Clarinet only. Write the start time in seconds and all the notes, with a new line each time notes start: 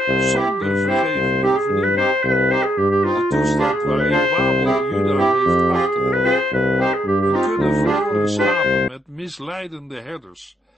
0.00 C5
0.37 G4
0.62 B4
0.89 C5
1.43 G4
1.56 G#4
1.83 B4
1.97 C5
2.23 B4
2.51 C5
2.63 G#4
2.78 G4
2.91 G4
3.04 F4
3.32 D#4
3.59 G4
3.73 G#4
3.99 B4
4.12 C5
4.66 G#4
4.92 G#4
5.19 G4
5.73 G4
5.85 G#4
6.13 B4
6.26 C5
6.53 B4
6.81 C5
6.94 G#4
7.07 G4
7.21 G4
7.35 F4
7.61 D#4
7.86 G4
8.01 G#4
8.39 C5